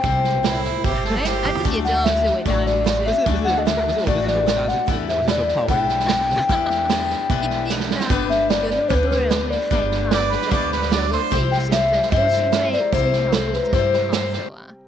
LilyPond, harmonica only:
\new Staff \with { instrumentName = "Harmonica" } { \time 4/4 \key g \major \tempo 4 = 149 r4 e'4 g'8 a'8 g'4 | r1 | r1 | r1 |
r1 | r1 | r4 d''8 b'8 d''8 b'8 d''8 c''8~ | c''16 r2. r8. |
r1 | }